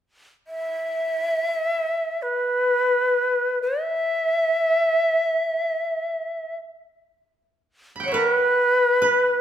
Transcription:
0.47 shakuhachi E5
2.22 shakuhachi B4
3.62 shakuhachi E5
7.96 koto B5
8.00 koto F#5 G5
8.06 shakuhachi C#5, koto E5
8.12 shakuhachi A#4, koto B4 C#5
8.30 shakuhachi B4
9.02 koto B4

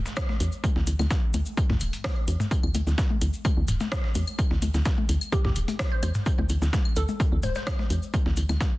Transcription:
0.06 snare, cabasa
0.17 kick, cross-stick, snare, tambourine, cabasa, claves
0.29 snare, high tom
0.40 fm bass E2, closed hi-hat, tambourine, cabasa
0.52 cabasa
0.64 kick, high tom, tambourine, cabasa
0.76 fm bass D2, snare
0.87 fm bass D2, closed hi-hat, tambourine, cabasa
0.99 fm bass D2, snare, high tom, cabasa, claves
1.11 kick, snare, tambourine, cabasa
1.34 fm bass D2, closed hi-hat, high tom, tambourine, cabasa
1.46 cabasa
1.57 kick, tambourine, cabasa
1.70 fm bass D2, snare, mid tom, high tom
1.80 fm bass D1, closed hi-hat, tambourine, cabasa, claves
1.93 closed hi-hat, cabasa
2.04 kick, cross-stick, snare, open hi-hat, high tom, cabasa
2.28 fm bass E2, closed hi-hat, tambourine, cabasa
2.40 snare, mid tom, high tom, cabasa
2.51 kick, tambourine, cabasa
2.63 fm bass D2, claves
2.75 fm bass D2, closed hi-hat, high tom, tambourine, cabasa
2.87 fm bass D2, snare, cabasa
2.98 kick, snare, tambourine, cabasa
3.10 high tom
3.21 fm bass D2, closed hi-hat, tambourine, cabasa
3.33 cabasa
3.45 kick, high tom, tambourine, cabasa, claves
3.57 fm bass D2
3.68 fm bass D1, closed hi-hat, mid tom, tambourine, cabasa
3.80 snare, high tom, cabasa
3.92 kick, cross-stick, snare, tambourine, cabasa
4.04 snare
4.15 fm bass E2, closed hi-hat, high tom, tambourine, cabasa
4.27 cabasa, claves
4.39 kick, tambourine, cabasa, claves
4.51 fm bass D2, snare
4.62 fm bass D2, closed hi-hat, high tom, tambourine, cabasa
4.74 fm bass D2, snare, cabasa
4.85 kick, snare, tambourine, cabasa
4.98 high tom
5.09 fm bass D2, closed hi-hat, tambourine, cabasa
5.21 cabasa, claves
5.32 synth pluck G4, kick, high tom, tambourine, cabasa
5.45 fm bass D2, synth pluck G4, snare, mid tom
5.56 fm bass D1, closed hi-hat, tambourine, cabasa
5.68 closed hi-hat, high tom, cabasa
5.79 kick, cross-stick, snare, open hi-hat, cabasa
5.92 synth pluck C5
6.03 fm bass E2, synth pluck C5, closed hi-hat, high tom, tambourine, cabasa, claves
6.14 snare, mid tom, cabasa
6.26 kick, tambourine, cabasa
6.38 fm bass D2, high tom
6.49 fm bass D2, closed hi-hat, tambourine, cabasa
6.62 fm bass D2, snare, cabasa
6.73 kick, snare, high tom, tambourine, cabasa
6.85 claves
6.96 fm bass D2, synth pluck A4, closed hi-hat, tambourine, cabasa
7.08 high tom, cabasa
7.20 kick, tambourine, cabasa
7.32 fm bass D2
7.43 fm bass D1, synth pluck C5, closed hi-hat, mid tom, high tom, tambourine, cabasa
7.55 synth pluck C5, snare, cabasa
7.67 kick, cross-stick, snare, tambourine, cabasa, claves
7.79 snare, high tom
7.90 fm bass E2, closed hi-hat, tambourine, cabasa
8.03 cabasa
8.13 kick, high tom, tambourine, cabasa
8.26 fm bass D2, snare
8.37 fm bass D2, closed hi-hat, tambourine, cabasa
8.49 fm bass D2, snare, high tom, cabasa, claves
8.61 kick, snare, tambourine, cabasa

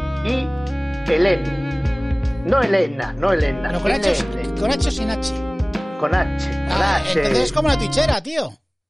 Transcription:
Already playing: analog synth bass C#2, tine electric piano C#3 E3 C#4 D#4 B4, tenor saxophone D#4
0.17 closed hi-hat
0.29 tenor saxophone B3, closed hi-hat
0.67 tenor saxophone C#4, closed hi-hat
0.93 analog synth bass G#1, closed hi-hat
1.06 finger snap, snare, closed hi-hat
1.31 tine electric piano C#3 C#4 D#4 E4 A#4
1.44 tine electric piano C#3 C#4 D#4 E4 B4, closed hi-hat
1.71 analog synth bass B1, closed hi-hat
1.82 analog synth bass A#1, tine electric piano A#2 A#3 C#4 G#4, kick, closed hi-hat
1.86 tine electric piano C5
2.11 kick
2.23 kick, closed hi-hat
2.49 analog synth bass C2, closed hi-hat
2.62 finger snap, snare, closed hi-hat
3.02 analog synth bass E1, closed hi-hat
3.29 closed hi-hat
3.39 analog synth bass F1, tine electric piano F3 C4 D#4 G4 G#4, tenor saxophone G#3, kick, closed hi-hat
3.79 closed hi-hat
4.04 analog synth bass G#1, closed hi-hat
4.18 tenor saxophone A#3, finger snap, snare, closed hi-hat
4.41 tine electric piano F3 C4 D#4 G4 G#4
4.55 tine electric piano F3 C4 D#4 G4 G#4, closed hi-hat
4.81 analog synth bass A#1, tenor saxophone A#3, kick, closed hi-hat
4.97 tenor saxophone C4, closed hi-hat
5.36 closed hi-hat
5.59 analog synth bass C2, tenor saxophone G#3, kick, closed hi-hat
5.74 tenor saxophone C4, finger snap, snare, closed hi-hat
6.11 analog synth bass C#2, tine electric piano C#3 E3 C#4 D#4 B4, kick, closed hi-hat
6.15 tenor saxophone C#4
6.40 closed hi-hat
6.52 closed hi-hat
6.78 snare
6.90 tenor saxophone D#4, closed hi-hat
7.17 analog synth bass E1, closed hi-hat
7.29 finger snap, snare, closed hi-hat
7.55 tine electric piano C#3 C#4 D#4 E4 B4
7.68 tine electric piano C#3 C#4 D#4 G#4 C#5, tenor saxophone F4, kick, closed hi-hat
7.94 analog synth bass G#1, closed hi-hat
8.07 analog synth bass F1, tine electric piano F3 C4 D#4 G4 G#4, kick, closed hi-hat

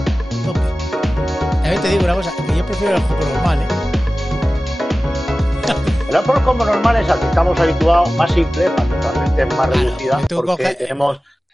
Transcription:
Already playing: ambient pad C#4 F#4 E5 A#5, string section C#5 C#6
0.06 kick, snare, closed hi-hat, tambourine
0.20 cross-stick, tambourine
0.31 fm bass A#2, open hi-hat, tambourine
0.43 closed hi-hat, tambourine, high conga
0.55 fm bass D#2, grand piano C#4 D#4 F#4 A#4 D#5, kick, closed hi-hat, tambourine
0.67 closed hi-hat, tambourine
0.79 snare, closed hi-hat, open hi-hat, tambourine
0.87 ambient pad D#5
0.92 grand piano C#4 D#4 F#4 A#4 D#5, cross-stick, closed hi-hat, tambourine
1.03 fm bass A#2, kick, snare, closed hi-hat, tambourine
1.17 fm bass D#2, grand piano C#4 D#4 F#4 A#4 C#5, tambourine, high conga
1.28 closed hi-hat, open hi-hat, tambourine
1.41 fm bass D#2, grand piano C#4 D#4 F#4 A#4 F#5, closed hi-hat, tambourine
1.52 kick, closed hi-hat, tambourine
1.64 fm bass D#2, closed hi-hat, tambourine
1.76 grand piano C#4 D#4 F#4 A#4 D#5, cross-stick, closed hi-hat, open hi-hat, tambourine, high conga
1.89 fm bass D#2, closed hi-hat, tambourine
2.00 fm bass F#2, kick, snare, closed hi-hat, tambourine
2.13 cross-stick, closed hi-hat, tambourine
2.25 closed hi-hat, open hi-hat, tambourine
2.38 closed hi-hat, tambourine, high conga
2.49 fm bass G#1, ambient pad B3, grand piano B3 F#4 G#4 A#4 D#5, kick, closed hi-hat, tambourine
2.63 tambourine
2.69 ambient pad G#4
2.73 ambient pad F#5, snare, closed hi-hat, open hi-hat, tambourine
2.86 grand piano B3 F#4 G#4 A#4 D#5, cross-stick, closed hi-hat, tambourine
2.97 fm bass D#2, kick, snare, closed hi-hat, tambourine
3.09 fm bass G#1, grand piano B3 F#4 G#4 A#4 C#5, closed hi-hat, tambourine, high conga
3.21 closed hi-hat, open hi-hat, tambourine
3.34 fm bass G#1, grand piano B3 F#4 G#4 A#4 F#5, closed hi-hat, tambourine
3.46 kick, closed hi-hat, tambourine
3.59 fm bass G#1, tambourine
3.69 fm bass F#2, grand piano B3 F#4 G#4 A#4 D#5, cross-stick, closed hi-hat, open hi-hat, tambourine, high conga
3.83 fm bass F#1, closed hi-hat, tambourine
3.94 kick, snare, closed hi-hat, tambourine
4.07 fm bass G#1, cross-stick, tambourine
4.17 fm bass F#1, open hi-hat, tambourine
4.31 closed hi-hat, tambourine, high conga
4.42 fm bass C#2, ambient pad C#4, grand piano C#4 E4 G#4 B4 D#5, kick, closed hi-hat, tambourine
4.55 closed hi-hat, tambourine
4.64 ambient pad B5, snare, closed hi-hat, open hi-hat, tambourine
4.79 grand piano C#4 E4 G#4 B4 D#5, ambient pad E4 D#6, cross-stick, closed hi-hat, tambourine
4.90 fm bass A#2, kick, snare, closed hi-hat, tambourine
5.04 fm bass C#2, grand piano C#4 E4 G#4 B4 C#5, tambourine, high conga
5.15 closed hi-hat, open hi-hat, tambourine
5.28 fm bass C#2, grand piano C#4 E4 G#4 B4 E5, closed hi-hat, tambourine
5.39 kick, closed hi-hat, tambourine
5.52 fm bass C#2, closed hi-hat, tambourine
5.63 grand piano C#4 E4 G#4 B4 D#5, cross-stick, closed hi-hat, open hi-hat, tambourine, high conga
5.76 fm bass C#2, closed hi-hat, tambourine
5.87 fm bass E2, kick, snare, closed hi-hat, tambourine
6.00 cross-stick, closed hi-hat, tambourine
6.11 closed hi-hat, open hi-hat, tambourine
6.25 ambient pad F#4, closed hi-hat, tambourine, high conga
6.36 fm bass C#2, grand piano C#4 E4 F#4 A#4 E5, kick, closed hi-hat, tambourine
6.48 ambient pad E5, tambourine
6.60 snare, closed hi-hat, open hi-hat, tambourine
6.73 grand piano C#4 E4 F#4 A#4 E5, cross-stick, closed hi-hat
6.84 fm bass A#2, ambient pad A#5, kick, snare, closed hi-hat, tambourine
6.97 fm bass C#2, grand piano C#4 E4 F#4 A#4 D#5, closed hi-hat, tambourine, high conga
7.08 closed hi-hat, open hi-hat, tambourine
7.21 fm bass C#2, grand piano C#4 E4 F#4 A#4 F#5, closed hi-hat, tambourine
7.33 kick, closed hi-hat, tambourine
7.46 fm bass C#2, tambourine
7.57 fm bass C#2, grand piano C#4 E4 F#4 A#4 E5, cross-stick, closed hi-hat, open hi-hat, tambourine, high conga
7.70 fm bass C#2, closed hi-hat, tambourine
7.81 kick, snare, closed hi-hat, tambourine
7.94 cross-stick, tambourine
8.05 fm bass A#2, open hi-hat, tambourine
8.17 closed hi-hat, tambourine, high conga
8.29 fm bass D#2, grand piano C#4 D#4 F#4 A#4 D#5, kick, closed hi-hat, tambourine
8.42 closed hi-hat, tambourine
8.54 ambient pad D#5, snare, closed hi-hat, open hi-hat, tambourine
8.67 grand piano C#4 D#4 F#4 A#4 D#5, cross-stick, closed hi-hat, tambourine
8.77 fm bass A#2, kick, snare, closed hi-hat, tambourine
8.90 fm bass D#2, grand piano C#4 D#4 F#4 A#4 C#5, tambourine, high conga
9.02 closed hi-hat, open hi-hat, tambourine
9.14 fm bass D#2, grand piano C#4 D#4 F#4 A#4 F#5, closed hi-hat, tambourine
9.26 kick, closed hi-hat, tambourine
9.39 fm bass D#2, closed hi-hat, tambourine
9.50 grand piano C#4 D#4 F#4 A#4 D#5, cross-stick, closed hi-hat, open hi-hat, tambourine, high conga
9.63 fm bass D#2, closed hi-hat, tambourine
9.74 fm bass F#2, kick, snare, closed hi-hat, tambourine
9.87 cross-stick, closed hi-hat, tambourine
9.99 closed hi-hat, open hi-hat, tambourine
10.12 closed hi-hat, tambourine, high conga
10.22 fm bass G#1, grand piano B3 F#4 G#4 A#4 D#5, kick, closed hi-hat, tambourine

